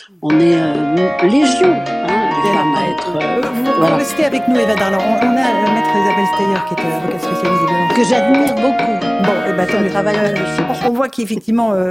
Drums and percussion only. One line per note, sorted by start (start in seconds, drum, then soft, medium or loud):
0.30 high bongo medium
0.30 claves medium
0.75 high bongo medium
0.97 high bongo soft
1.19 high bongo medium
1.19 claves medium
1.41 high bongo soft
1.64 high bongo medium
1.64 low bongo medium
1.64 claves medium
1.86 high bongo soft
2.09 high bongo medium
2.31 high bongo soft
2.53 high bongo medium
2.53 claves medium
2.76 high bongo soft
2.98 high bongo medium
3.21 high bongo soft
3.21 claves medium
3.43 high bongo medium
3.43 low bongo medium
3.88 high bongo medium
3.88 claves medium
4.32 high bongo medium
4.55 high bongo soft
4.77 high bongo medium
4.77 claves medium
5.00 high bongo soft
5.21 high bongo medium
5.21 low bongo medium
5.21 claves medium
5.45 high bongo soft
5.67 high bongo medium
5.89 high bongo soft
6.10 high bongo medium
6.10 claves medium
6.34 high bongo soft
6.56 high bongo medium
6.78 high bongo medium
6.78 claves medium
7.08 low bongo medium
7.23 low bongo medium
7.45 high bongo medium
7.45 high conga soft
7.45 claves medium
7.68 high conga soft
7.90 high bongo medium
7.90 high conga medium
8.12 high bongo soft
8.12 high conga soft
8.34 high bongo medium
8.34 high conga soft
8.34 claves medium
8.57 high bongo soft
8.57 high conga soft
8.79 high bongo medium
8.79 low bongo medium
8.79 high conga medium
8.79 claves medium
9.02 high bongo soft
9.02 high conga medium
9.24 high bongo medium
9.24 high conga soft
9.46 high bongo soft
9.46 high conga soft
9.69 high bongo medium
9.69 high conga medium
9.69 claves medium
9.92 high bongo soft
10.14 high bongo medium
10.14 high conga soft
10.36 high bongo soft
10.36 high conga soft
10.36 claves medium
10.58 high bongo medium
10.58 low bongo medium
10.58 high conga medium
10.81 high conga medium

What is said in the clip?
on est euh, légion, hein, les femmes à être. Euh, vous, restez avec nous, Eva Darlan. On, a euh, maître Isabelle Steyer qui est avocate spécialiste des violences que j'admire beaucoup. Bon, et eh ben, un travail magnifique. On, voit qu'effectivement